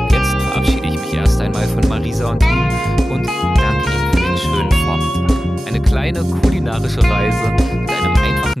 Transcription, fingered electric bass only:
0.10 C2
0.55 C2
0.84 D#2
1.12 D#2
1.26 A#1
1.56 A#1
1.83 D#2
2.13 G#1
2.41 A#1
2.85 G#1
3.13 A#1
3.43 F2
3.56 C#2
3.86 C#2
4.13 F2
4.43 D#2
4.71 D#2
5.15 F2
5.44 F2
5.73 C#2
5.87 C#2
6.16 F2
6.44 D#2
6.72 G#1
7.01 A#1
7.44 G#1
7.73 A#1
8.02 F2
8.16 C#2
8.44 C#2

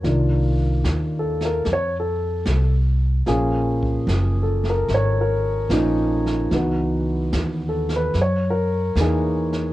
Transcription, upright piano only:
0.03 D#3 A#3 D4 F4
1.19 A4
1.45 A#4
1.73 C#5
2.00 A4
3.27 F3 A#3 C#4 G#4
4.43 A4
4.70 A#4
4.94 C#5
5.21 A#4
5.71 F3 A#3 C#4 D#4
6.53 E3 B3 D#4 F#4
7.69 A4
7.96 B4
8.21 C#5
8.50 A#4
8.99 E3 A#3 D#4 G#4

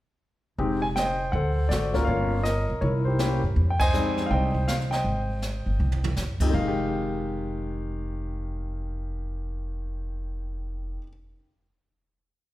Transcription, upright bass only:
0.58 F1
1.33 D2
1.70 G#1
2.07 G1
2.70 B1
2.82 C2
3.43 F#2
3.56 F2
4.31 C2
5.04 G#1
5.66 G1
5.80 C2
6.17 F#2
6.53 F1

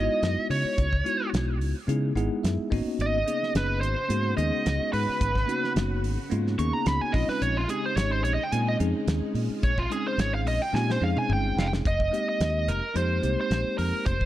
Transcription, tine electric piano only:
Already playing: G#3 B3 D#4 E4 F#4
1.04 G#3 B3 D#4 E4 F#4
1.87 G#3 B3 D#4 E4 G#4
2.15 G#3 B3 D#4 E4 G#4 F#5
2.43 E5
2.70 A#3 B3 C#4 D#4 F#4 D#5
3.26 A#3 B3 C#4 D#4 G#4
4.08 A#3 B3 C#4 D#4 F#4
4.36 G#3 B3 C#4 D#4 G#4
5.46 A#3 B3 C#4 D#4 F#4
6.30 A#3 B3 C#4 D#4 F4
6.58 A#3 B3 C#4 D#4 G#4
7.13 G#3 C4 C#4 D#4 F4
7.68 G#3 C4 C#4 D#4 G4
8.52 G#3 C4 C#4 D#4 F4
8.79 G#3 C4 C#4 D#4 G#4
9.90 G#3 C4 C#4 D#4 G#4
10.73 G#3 C4 C#4 D#4 G4
11.00 G#3 C4 C#4 D#4 G#4
12.11 G#3 A#3 C4 D#4 G4
12.94 G#3 A#3 C4 D#4 G4
13.21 G#3 A#3 C4 D#4 G4

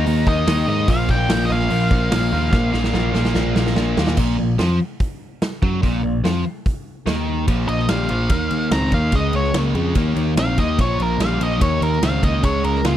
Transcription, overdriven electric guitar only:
0.07 D#3 A#3 D#4
0.27 D#3 A#3 D#4
0.47 D#3 A#3 D#4
0.68 D#3 A#3 D#4
0.88 A#2 F3 A#3
1.09 A#2 F3 A#3
1.28 A#2 F3 A#3
1.50 A#2 F3 A#3
1.70 A#2 F3 A#3
1.91 A#2 F3 A#3
2.12 A#2 F3 A#3
2.32 A#2 F3 A#3
2.51 A#2 F3 A#3
2.72 A#2 F3 A#3
2.93 A#2 F3 A#3
3.13 A#2 F3 A#3
3.34 A#2 F3 A#3
3.55 A#2 F3 A#3
3.76 A#2 F3 A#3
3.98 A#2 F3 A#3
4.18 A#2
4.39 A#2
4.59 F3
5.63 F#3
5.82 A#2
6.03 A#2
6.24 F3
7.06 D#3
7.47 A#2 F3
7.89 A#2 G3
8.10 A#2 F3
8.31 D#3 A#3
8.72 D#3 C4
8.93 D#3 A#3
9.13 C#3 G#3
9.55 C#3 A#3
9.75 C#3 G#3
9.96 D#3 A#3
10.37 D#3 C4
10.58 D#3 A#3
10.79 A#2 F3
11.20 A#2 G3
11.40 A#2 F3
11.61 D#3 A#3
12.03 D#3 C4
12.23 D#3 A#3
12.43 C#3 G#3
12.86 C#3 A#3

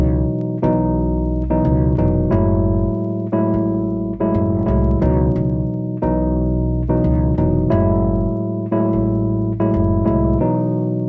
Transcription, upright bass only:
Already playing: C#2
0.64 B1
1.65 C#2
1.98 F1
2.32 F#1
3.54 A1
4.34 F#1
4.68 C2
5.02 C#2
5.36 C#2
6.03 B1
7.04 C#2
7.38 F1
7.71 F#1
8.93 A1
9.74 F#1
10.07 C2

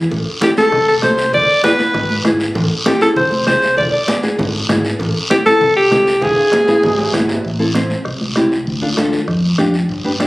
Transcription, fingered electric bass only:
0.11 A1
0.72 C2
1.02 C2
1.33 E1
1.94 G#1
2.25 G#1
2.55 A1
3.16 C2
3.47 C2
3.77 E1
4.38 G#1
4.69 G#1
5.00 A1
5.61 C2
5.92 C2
6.22 E1
6.83 G#1
7.13 G#1
7.44 A1
8.05 C2
8.36 C2
8.67 D2
9.28 F2
9.59 F2
9.89 G1

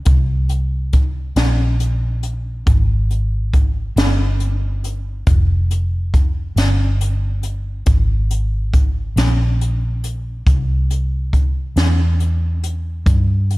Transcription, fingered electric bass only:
0.06 C2
1.36 A#1
2.66 G#1
3.96 G1
5.27 F1
6.56 G1
7.86 G#1
9.16 A#1
10.47 C2
11.76 E2
13.06 G2

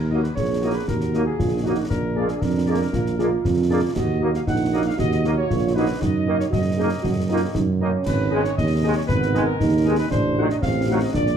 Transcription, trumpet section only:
Already playing: A#4
0.22 B4
0.35 C#5
0.73 B4
0.87 A#4
1.26 G#4
1.63 F#4
1.90 A#4
2.29 G#4
2.41 A#4
3.95 D#5
4.35 F5
4.48 F#5
4.87 F5
4.99 D#5
5.37 C#5
5.75 B4
6.00 D#5
6.38 C#5
6.51 D#5
8.05 B4
8.44 C#5
8.57 D#5
8.96 C#5
9.07 B4
9.45 A#4
9.98 B4
10.10 C5
10.51 D#5
10.63 F5
11.02 D#5
11.14 D5

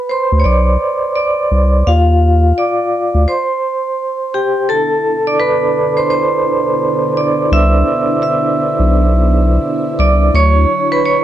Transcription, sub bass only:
0.32 D2
0.45 B1
1.51 C2
1.87 D#2
3.14 D2
7.52 C2
8.79 B1
9.99 C2
10.34 D2

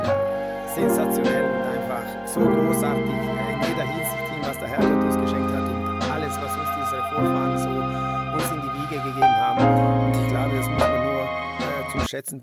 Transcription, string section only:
Already playing: G#5
0.02 A#4 F5 G5
2.42 A#4 E5 G5 C6
4.80 F5 G5 D#6
9.56 D#5 C6 C#6
11.96 G4 E5 D#6

